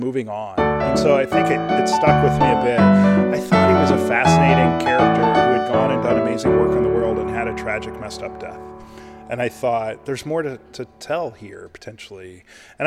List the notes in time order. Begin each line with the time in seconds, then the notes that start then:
0.57 D2 D3 A4 D5
0.80 C#5 E5
0.94 F#3 A3 D4
1.32 A1 A2 D5 F#5
1.69 F#3 A3 D4 D5 F#5
1.92 F#5 A5
2.07 D2 D3 D5 F#5
2.40 A3 C4 D4 F#5 A5
2.78 G1 G2 B4 E5
3.04 B4 D5
3.17 F#3 B3 D4
3.52 F#1 F#2 A4 E5
3.74 D5 F#5
3.89 F#3 A3 D4
4.25 E2 E3 E5 G#5
4.49 D5 F#5
4.62 B3 D4 E4
4.86 E5 G#5
4.99 A1 A2 D5 F#5
5.23 F#5 A5
5.35 A3 D4 F#4 D5 F#5
5.73 A1 A2 A4 C#5
6.05 D#5
6.10 A3 E4 G4 C#5 E5
6.45 D2 A2 F#3 A3 D4 F#4 D5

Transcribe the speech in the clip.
moving on. And so I think it it stuck with me a bit. I thought he was a fascinating character who had gone and done amazing work in the world and had a tragic, messed up death and I thought there's more to, to tell here potentially. And